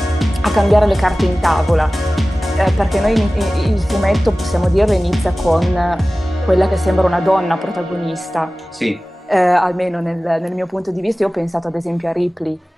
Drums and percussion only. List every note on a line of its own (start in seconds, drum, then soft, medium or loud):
0.09 shaker soft
0.21 kick loud
0.21 snare loud
0.21 shaker medium
0.34 shaker soft
0.45 open hi-hat medium
0.45 shaker medium
0.59 shaker soft
0.70 kick loud
0.70 shaker soft
0.82 shaker soft
0.94 kick medium
0.94 open hi-hat loud
0.94 shaker medium
1.08 shaker soft
1.19 kick loud
1.19 snare loud
1.19 shaker soft
1.32 shaker soft
1.44 open hi-hat medium
1.44 shaker medium
1.57 shaker soft
1.68 kick loud
1.68 shaker medium
1.81 shaker soft
1.93 open hi-hat loud
1.93 shaker medium
2.05 shaker soft
2.17 kick loud
2.17 snare loud
2.17 shaker medium
2.31 shaker soft
2.42 open hi-hat medium
2.42 shaker medium
2.55 shaker soft
2.67 kick loud
2.67 snare medium
2.67 shaker soft
2.80 shaker soft
2.92 open hi-hat loud
2.92 shaker medium
3.04 shaker soft
3.16 kick loud
3.16 snare loud
3.16 shaker soft
3.29 shaker soft
3.41 open hi-hat medium
3.41 shaker medium
3.54 shaker soft
3.65 kick loud
3.65 shaker soft
3.78 shaker soft
3.90 snare medium
3.90 open hi-hat loud
3.90 shaker medium
4.02 shaker soft
4.14 kick loud
4.14 snare loud
4.14 shaker soft
4.27 shaker soft
4.39 open hi-hat medium
4.39 shaker medium
4.51 shaker soft
4.64 kick loud
4.64 shaker soft
4.77 shaker soft
4.88 kick medium
4.88 open hi-hat loud
4.88 shaker medium
5.01 shaker soft
5.13 kick loud
5.13 snare loud
5.13 shaker soft
5.25 shaker soft
5.37 open hi-hat medium
5.37 shaker medium
5.51 shaker soft
5.62 kick loud
5.62 snare medium
5.99 kick loud
5.99 crash medium